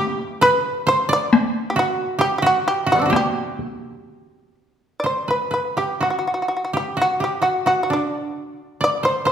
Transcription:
0.00 0.39 G4 medium
0.00 1.82 G4 medium
0.00 0.28 B4 medium
0.00 0.83 D5 medium
0.41 0.93 B4 medium
0.41 0.85 B4 loud
0.87 2.58 C5 medium
0.87 1.09 C5 medium
1.09 2.69 D5 medium
1.13 1.53 D5 loud
1.33 taiko rim medium
1.33 taiko high medium
1.70 1.77 G4 medium
1.76 2.25 F#4 medium
1.76 2.20 F#4 medium
2.19 2.48 G4 medium
2.19 2.37 G4 medium
2.38 2.86 F#4 medium
2.38 2.44 G4 medium
2.46 2.66 F#4 medium
2.68 2.88 G4 medium
2.86 3.05 F#4 medium
2.92 3.12 G3 soft
2.92 3.12 F#4 medium
2.96 5.10 B3 soft
2.96 5.34 C4 soft
3.02 5.44 D4 soft
3.06 5.17 F#4 soft
3.10 5.14 G4 medium
3.10 taiko rim medium
3.10 taiko high medium
3.16 4.54 G4 medium
3.59 taiko high soft
5.00 5.34 C5 medium
5.00 5.05 D5 medium
5.06 5.28 C5 medium
5.28 5.50 B4 soft
5.28 5.53 B4 medium
5.51 7.28 B4 medium
5.51 5.76 B4 medium
5.77 6.07 G4 medium
5.77 6.01 G4 medium
6.01 6.79 F#4 medium
6.01 6.09 F#4 medium
6.10 6.17 F#4 soft
6.19 6.25 F#4 soft
6.27 6.33 F#4 soft
6.34 6.41 F#4 soft
6.42 6.47 F#4 soft
6.48 6.55 F#4 soft
6.57 6.63 F#4 soft
6.65 6.71 F#4 soft
6.73 7.03 G4 medium
6.73 6.97 G4 medium
6.97 7.26 F#4 medium
7.02 7.21 F#4 medium
7.20 7.48 G4 medium
7.20 7.42 G4 medium
7.42 7.66 F#4 medium
7.42 7.65 F#4 medium
7.66 9.32 F#4 medium
7.66 7.82 F#4 medium
7.83 7.90 F#4 medium
7.90 9.32 D4 medium
7.90 8.57 D4 medium
8.81 9.32 D5 medium
8.81 9.04 D5 medium
9.03 9.25 C5 medium
9.25 9.32 C5 medium

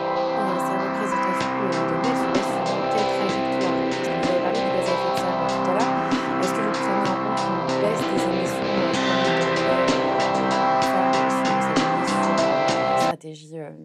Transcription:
0.00 1.41 C3 medium
0.00 0.48 E3 medium
0.00 0.79 G3 medium
0.00 0.16 C4 medium
0.00 1.11 E4 medium
0.00 8.91 E4 medium
0.00 8.90 G4 medium
0.00 8.91 C5 medium
0.00 8.91 E5 medium
0.16 2.03 C4 medium
0.48 1.73 E3 medium
0.79 2.66 G3 medium
1.11 2.99 E4 medium
1.40 1.92 C2 medium
1.40 3.30 C3 medium
1.40 kick loud
1.40 closed hi-hat medium
1.72 2.36 E3 medium
1.72 closed hi-hat medium
2.03 2.16 C3 medium
2.03 3.92 C4 medium
2.03 closed hi-hat medium
2.19 2.32 E2 medium
2.35 3.61 E3 medium
2.35 kick medium
2.35 snare loud
2.35 closed hi-hat medium
2.49 2.75 C2 medium
2.66 4.55 G3 medium
2.66 closed hi-hat medium
2.82 3.20 C2 medium
2.98 4.87 E4 medium
2.98 closed hi-hat medium
3.29 3.80 C2 medium
3.29 5.19 C3 medium
3.29 kick loud
3.29 closed hi-hat medium
3.61 4.24 E3 medium
3.61 closed hi-hat medium
3.91 4.04 C3 medium
3.91 5.82 C4 medium
3.91 closed hi-hat medium
4.06 4.20 E2 medium
4.23 5.52 E3 medium
4.23 kick medium
4.23 snare loud
4.23 closed hi-hat medium
4.38 4.64 C2 medium
4.55 6.44 G3 medium
4.55 closed hi-hat medium
4.70 5.08 C2 medium
4.86 6.75 E4 medium
4.86 closed hi-hat medium
5.17 5.68 C2 medium
5.17 7.06 C3 medium
5.17 kick loud
5.17 closed hi-hat medium
5.49 6.13 E3 medium
5.49 closed hi-hat medium
5.79 5.93 C3 medium
5.79 7.38 C4 medium
5.79 closed hi-hat medium
5.95 6.08 E2 medium
6.11 7.36 E3 medium
6.11 kick medium
6.11 snare loud
6.11 closed hi-hat medium
6.27 6.52 C2 medium
6.43 8.00 G3 medium
6.43 closed hi-hat medium
6.58 6.96 C2 medium
6.74 8.32 E4 medium
6.74 closed hi-hat medium
7.05 7.56 C2 medium
7.05 8.63 C3 medium
7.05 kick loud
7.05 closed hi-hat medium
7.37 7.98 E3 medium
7.37 closed hi-hat medium
7.67 7.81 C3 medium
7.67 8.93 C4 medium
7.67 closed hi-hat medium
7.85 7.97 E2 medium
8.00 8.94 E3 medium
8.00 kick medium
8.00 snare soft
8.16 8.41 C2 medium
8.16 snare soft
8.31 8.94 G3 medium
8.46 8.85 C2 medium
8.46 mid tom medium
8.62 8.95 E4 medium
8.62 mid tom medium
8.78 floor tom medium
8.92 9.06 C2 medium
8.92 10.83 C3 medium
8.92 13.11 E4 medium
8.92 13.11 G4 medium
8.92 13.11 C5 medium
8.92 13.11 E5 loud
8.92 kick loud
8.92 crash loud
8.92 maracas medium
9.09 9.22 C2 medium
9.24 9.63 E2 medium
9.24 10.20 G3 medium
9.24 closed hi-hat medium
9.41 maracas medium
9.56 11.45 C4 medium
9.56 closed hi-hat medium
9.71 10.09 C3 medium
9.88 11.76 E3 medium
9.88 snare loud
9.88 closed hi-hat medium
9.88 maracas medium
10.19 10.31 C2 loud
10.19 11.13 G3 medium
10.19 closed hi-hat medium
10.34 10.60 C2 medium
10.34 maracas medium
10.51 12.38 E4 medium
10.51 closed hi-hat medium
10.82 12.69 C3 medium
10.82 kick loud
10.82 closed hi-hat medium
10.82 maracas medium
11.13 11.46 C3 medium
11.13 12.06 G3 medium
11.13 closed hi-hat medium
11.29 maracas medium
11.45 11.70 C2 medium
11.45 13.11 C4 medium
11.45 closed hi-hat medium
11.76 13.11 E3 medium
11.76 snare loud
11.76 closed hi-hat medium
11.76 maracas medium
12.06 12.32 G2 medium
12.06 13.00 G3 medium
12.06 closed hi-hat medium
12.23 maracas medium
12.38 12.50 C2 medium
12.38 13.11 E4 medium
12.38 closed hi-hat medium
12.68 12.81 C2 medium
12.68 13.11 C3 medium
12.68 kick loud
12.68 closed hi-hat medium
12.68 maracas medium
12.84 12.97 C2 medium
13.00 13.11 E2 medium
13.00 13.11 G3 medium
13.00 closed hi-hat medium

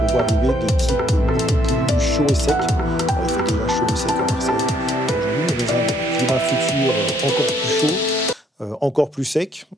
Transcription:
0.00 0.27 E2 medium
0.00 0.27 E3 medium
0.00 0.27 B3 medium
0.00 0.93 E4 medium
0.00 0.27 G4 medium
0.00 0.29 B4 medium
0.00 0.41 E5 medium
0.00 0.93 G5 medium
0.00 riser medium
0.09 closed hi-hat medium
0.19 cross-stick medium
0.28 1.87 A2 medium
0.28 3.45 E3 medium
0.28 1.87 C4 medium
0.28 2.53 A4 medium
0.28 1.87 A4 medium
0.28 kick loud
0.28 closed hi-hat medium
0.48 0.83 C5 medium
0.58 2.53 E5 medium
0.69 kick medium
0.69 closed hi-hat medium
0.79 closed hi-hat medium
0.89 1.23 B4 medium
0.89 closed hi-hat medium
0.99 1.89 C6 medium
0.99 cross-stick soft
1.09 kick loud
1.09 closed hi-hat medium
1.28 1.81 A4 medium
1.28 cross-stick soft
1.39 closed hi-hat medium
1.49 kick loud
1.49 closed hi-hat medium
1.69 closed hi-hat medium
1.89 3.47 E2 medium
1.89 3.47 B3 medium
1.89 4.12 E4 medium
1.89 5.05 G4 medium
1.89 2.41 D5 loud
1.89 kick medium
1.89 closed hi-hat medium
2.23 4.13 B4 medium
2.29 kick medium
2.29 closed hi-hat medium
2.39 closed hi-hat medium
2.49 3.01 F#5 medium
2.49 closed hi-hat medium
2.59 3.88 G4 medium
2.59 cross-stick soft
2.69 kick loud
2.69 closed hi-hat medium
2.79 cross-stick soft
2.99 cross-stick soft
2.99 closed hi-hat medium
3.09 3.61 G5 medium
3.09 kick loud
3.09 closed hi-hat medium
3.29 closed hi-hat medium
3.39 cross-stick medium
3.49 5.07 C2 medium
3.49 5.07 C3 medium
3.49 5.09 C4 medium
3.49 5.07 E4 medium
3.49 kick medium
3.49 closed hi-hat medium
3.69 4.03 A5 medium
3.77 5.73 D5 medium
3.89 5.73 G4 medium
3.89 kick medium
3.89 closed hi-hat medium
3.99 closed hi-hat soft
4.09 4.43 A5 medium
4.09 closed hi-hat soft
4.19 5.73 E5 loud
4.19 cross-stick medium
4.29 kick loud
4.29 closed hi-hat medium
4.49 5.01 A5 medium
4.49 cross-stick medium
4.59 closed hi-hat medium
4.69 kick loud
4.69 closed hi-hat medium
4.89 closed hi-hat medium
5.08 6.67 E2 medium
5.08 8.25 E3 medium
5.08 6.67 B3 medium
5.08 7.33 E4 medium
5.08 6.67 G4 medium
5.08 5.61 B4 loud
5.08 kick loud
5.08 closed hi-hat medium
5.27 7.29 G5 medium
5.49 kick loud
5.49 closed hi-hat medium
5.57 6.69 B4 medium
5.57 closed hi-hat medium
5.69 6.21 D5 medium
5.69 closed hi-hat soft
5.89 kick loud
5.89 closed hi-hat medium
6.19 closed hi-hat soft
6.29 6.81 E5 loud
6.29 kick loud
6.29 closed hi-hat medium
6.49 closed hi-hat medium
6.68 8.27 A2 medium
6.68 8.27 C4 medium
6.68 8.33 A4 medium
6.68 8.27 A4 medium
6.68 kick loud
6.68 closed hi-hat medium
6.87 7.23 C5 medium
6.87 8.33 E5 medium
7.09 kick loud
7.09 closed hi-hat medium
7.19 8.29 A5 medium
7.19 closed hi-hat soft
7.29 7.63 B4 medium
7.29 closed hi-hat soft
7.49 kick loud
7.49 closed hi-hat medium
7.69 8.21 A4 loud
7.79 closed hi-hat medium
7.89 kick loud
7.89 closed hi-hat medium
8.09 closed hi-hat medium
8.28 8.33 E2 medium
8.28 8.33 E3 medium
8.28 8.33 B3 medium
8.28 8.33 E4 medium
8.28 8.33 G4 medium
8.28 8.33 B4 loud
8.28 kick loud
8.28 closed hi-hat medium

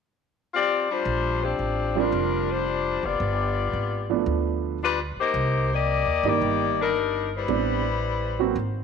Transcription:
0.53 0.87 C4 medium
0.53 0.87 F4 medium
0.53 0.87 G4 medium
0.53 0.87 D5 loud
0.90 1.43 G3 medium
0.90 1.42 D4 medium
0.90 1.43 F4 medium
0.90 1.43 C5 medium
1.05 1.55 A#1 medium
1.43 1.96 F3 medium
1.43 1.96 C4 medium
1.43 1.97 D4 medium
1.43 1.96 G4 medium
1.59 2.09 A1 medium
1.96 2.63 F3 medium
1.96 2.63 G3 medium
1.96 2.50 G3 medium
1.96 2.63 C4 medium
1.96 2.64 D4 medium
1.96 2.50 D4 medium
1.96 2.49 F4 medium
1.96 2.50 A#4 medium
2.12 2.99 F1 medium
2.50 3.04 G3 medium
2.50 3.04 D4 medium
2.50 3.03 F4 medium
2.50 3.03 C5 medium
3.03 3.19 F#1 medium
3.03 4.11 B3 medium
3.03 4.11 F4 medium
3.03 4.11 G4 medium
3.03 4.11 D5 medium
3.20 3.70 G1 medium
3.73 4.23 G#1 medium
4.10 4.77 F3 medium
4.10 4.77 A3 medium
4.10 4.78 B3 medium
4.10 4.78 D4 medium
4.26 5.13 D2 medium
4.83 4.99 G3 medium
4.83 4.99 D4 medium
4.83 4.99 F4 medium
4.83 4.99 B4 medium
5.17 5.69 A#3 medium
5.17 5.69 D#4 medium
5.17 5.68 G4 medium
5.17 5.69 C5 medium
5.17 muted upright bass stroke soft
5.34 6.02 C2 medium
5.73 6.25 A#3 medium
5.73 6.26 G4 medium
5.73 6.26 D5 medium
5.73 6.26 D#5 loud
6.06 6.22 D#2 medium
6.23 6.40 G2 medium
6.23 6.92 D#3 medium
6.23 6.92 G3 medium
6.23 6.93 A#3 medium
6.23 6.79 A#3 medium
6.23 6.92 D5 medium
6.27 6.80 D#4 medium
6.27 6.80 G4 medium
6.27 6.80 D5 loud
6.42 7.45 G1 medium
6.80 7.29 G3 medium
6.80 7.29 D4 medium
6.80 7.29 D#4 medium
6.80 7.29 A#4 medium
7.36 8.58 G3 medium
7.36 8.58 E4 medium
7.36 8.58 B4 medium
7.36 8.83 C5 medium
7.48 8.52 A1 medium
7.48 7.82 G3 medium
7.48 7.82 B3 medium
7.48 7.82 C4 medium
7.48 7.82 D4 medium
8.39 8.54 F#3 medium
8.39 8.55 A#3 medium
8.39 8.55 C4 medium
8.39 8.55 F#4 medium
8.56 8.83 G#1 medium

